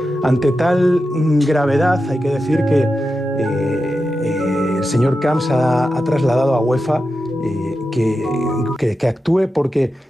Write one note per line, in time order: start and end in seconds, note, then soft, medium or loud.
0.00 0.20 D3 medium
0.00 1.11 F#4 loud
0.24 0.43 C#3 medium
0.46 0.66 B2 medium
0.70 1.58 D3 medium
1.63 2.01 A2 medium
1.63 3.42 C#4 soft
2.06 2.46 B2 medium
2.53 2.92 A2 medium
2.53 3.42 C#5 medium
3.00 3.39 C#3 medium
3.45 3.85 D3 medium
3.45 5.32 D4 soft
3.45 4.37 B4 medium
3.92 4.32 E3 medium
4.40 4.81 F#3 medium
4.40 5.33 A4 medium
4.88 5.29 D3 medium
5.36 6.30 E3 medium
5.36 8.70 E4 medium
6.34 6.74 C#3 medium
6.82 7.23 B2 soft
7.31 7.71 E3 medium
7.78 8.18 D3 soft
8.26 8.66 C#3 medium
8.26 8.46 B3 medium
8.26 8.46 F#4 medium
8.50 8.70 G#4 medium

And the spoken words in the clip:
Ante tal gravedad, hay que decir que eh, eh, el señor Camps ha, trasladado a UEFA que, que, actúe porque